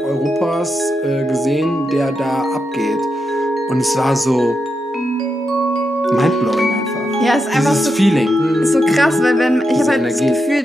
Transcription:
Already playing: E4 G#4 D#5 G#5
0.26 D#5
0.53 G#5
0.80 G#4
1.08 D#5
1.35 G#5
1.62 C#4
1.89 A#4
2.16 A#5
2.44 A#4
2.72 G#4
2.99 A#5
3.28 G#4
3.57 A#4
3.85 A#5
4.12 A#4
4.39 G#4
4.66 A#5
4.94 B3
5.20 C#5
5.48 C#6
5.76 C#5
6.04 F#4
6.32 C#6
6.59 A3
6.86 G#4
7.13 G#5
7.43 G#4
7.71 E4
7.99 G#5
8.27 E4
8.55 G#4
8.82 G#5
9.10 G#4
9.37 D#5
9.65 G#5
9.92 G#4
10.21 D#5
10.50 G#5

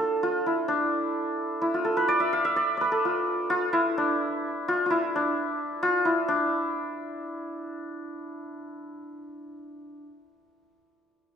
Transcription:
Already playing: D4 F4
0.00 A4
0.23 F4
0.46 E4
0.68 D4
1.62 E4
1.74 F4
1.85 A4
1.97 B4
2.08 D5
2.20 E5
2.33 F5
2.45 E5
2.56 D5
2.77 B4 D5
2.92 A4
3.05 F4
3.50 F4
3.73 E4
3.98 D4
4.68 F4
4.86 F4
4.90 E4
5.16 D4
5.83 F4
6.05 E4
6.28 D4

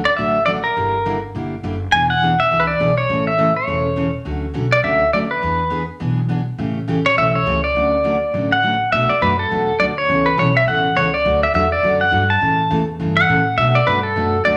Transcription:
0.05 D5
0.17 A1 D3 F#3 A3 D4 F#4 E5
0.46 D3 F#3 A3 D4 F#4 D5
0.64 A#4
0.76 G1 D3 G3 A#3 E4 G4
1.05 D3 G3 A#3 E4 G4
1.35 G1 D3 G3 A#3 E4 G4
1.63 F#1 D3 G3 A#3 E4 G4
1.92 E1 E3 B3 D4 G#4 G#5
2.10 F#5
2.22 E3 B3 D4 G#4
2.40 E5
2.51 C#2 E3 B3 D4 G#4
2.60 B4
2.67 D5
2.80 B1 E3 B3 D4 G#4
2.98 C#5
3.09 A1 C#3 E3 A3 C#4 A4
3.27 E5
3.38 C#3 E3 A3 C#4 A4
3.56 C#5
3.67 E1 C#3 E3 A3 C#4 A4
3.96 C#3 E3 A3 C#4 A4
4.25 D2 D3 F#3 A3 C#4 F#4
4.54 B1 D3 F#3 A3 C#4 F#4
4.72 D5
4.83 C#2 D3 F#3 A3 C#4 F#4 E5
5.13 D2 D3 F#3 A3 C#4 F#4 D5
5.31 B4
5.42 E2 E3 B3 D4 G#4
5.70 E3 B3 D4 G#4
6.00 B1 E3 B3 D4 G#4
6.29 E3 B3 D4 G#4
6.58 A1 C#3 E3 A3 C#4 G4
6.88 A1 C#3 E3 A3 C#4 G4
7.06 C#5
7.16 B1 C#3 E3 A3 C#4 G4 E5
7.35 C#5
7.46 C#2 C#3 E3 A3 C#4 G4
7.64 D5
7.75 D2 D3 F#3 A3 C#4 F#4
8.04 D3 F#3 A3 C#4 F#4
8.34 A1 D3 F#3 A3 C#4 F#4
8.52 F#5
8.63 D3 F#3 A3 C#4 F#4
8.92 B1 B2 F#3 A3 D4 F#4 E5
9.09 D5, muted upright bass stroke
9.21 F#2 B2 F#3 A3 D4 F#4 B4
9.39 A4
9.50 E2 B2 F#3 A3 D4 F#4
9.79 D2 B2 F#3 A3 D4 F#4 D5
9.98 C#5
10.08 C#2 C#3 E3 B3 C#4 A4
10.26 B4
10.37 B1 C#3 E3 B3 C#4 A4 C#5
10.57 E5
10.67 A1 C#3 E3 B3 C#4 A4 F#5
10.96 C#2 C#3 E3 B3 C#4 A4 C#5
11.14 D5
11.25 D2 D3 F#3 A3 D4 F#4
11.43 E5
11.54 E2 D3 F#3 A3 D4 F#4 E5
11.72 D5
11.83 F#2 D3 F#3 A3 D4 F#4
12.01 F#5
12.11 G2 D3 F#3 A3 D4 F#4
12.30 A5
12.41 A2 C#3 E3 A3 C#4 A4
12.70 E2 C#3 E3 A3 C#4 A4
13.00 G2 C#3 E3 A3 C#4 A4
13.17 F#5
13.29 A2 C#3 E3 A3 C#4 A4
13.58 B2 F#3 A3 D4 F#4 E5
13.75 D5
13.87 G2 B2 F#3 A3 D4 F#4 B4
14.03 A4
14.16 F#2 B2 F#3 A3 D4 F#4
14.45 D2 B2 F#3 A3 D4 F#4 D5

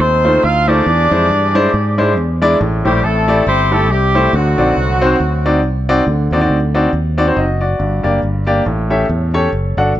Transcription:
0.00 D#2 C4 D#4 A4 C5
0.24 A3 D#4 F4 C5
0.44 D2 F4 F5
0.67 A3 D4 D#4 F4 G4 G#4 C5 D5
0.86 E2 E3
1.11 F2 G#3 D4 E4 C5
1.30 G2
1.55 G#3 D4 E4 C5
1.74 G#2
1.98 G#3 D4 E4 C5
2.17 E2
2.42 G#3 D4 E4 D5
2.60 A1 A2
2.85 A#1 G3 A3 E4 G4 C5
3.03 A1 A3 C4 E4 A4
3.28 A3 E4 G4 D5
3.47 G1 C4 E4 G4 C5
3.71 A3 E4 G4 A4
3.90 C2 G3 C4 E4 G4
4.15 A3 E4 G4 C5
4.33 D2 D3 F#3 A3 C4 F#4
4.58 A#1 C4 D#4 F#4 D5
4.76 C2
5.01 C4 D#4 F#4 C5
5.20 D2
5.46 C4 D#4 F#4 D5
5.63 C2
5.89 C4 D#4 F#4 D5
6.07 D2 D3
6.31 D#2 C4 D#4 F#4 D5
6.41 C4 D#4 F#4 D5
6.50 D2
6.75 C4 D#4 F#4 D5
6.93 D#2
7.18 C4 D#4 F#4 D5
7.27 C4 D#4 F#4 C5
7.37 F#1 F#4 D#5
7.61 F#4 D5
7.79 G1 G2
8.03 F#1 A#3 D4 G4 D5
8.23 G1
8.47 A#3 D4 G4 D5
8.66 A1 A2
8.90 C#4 G4 A4 E5
9.09 E2
9.34 C#4 G4 A4 C#5
9.53 F#1
9.77 G1 D4 F#4 A4 F#5
9.95 A1

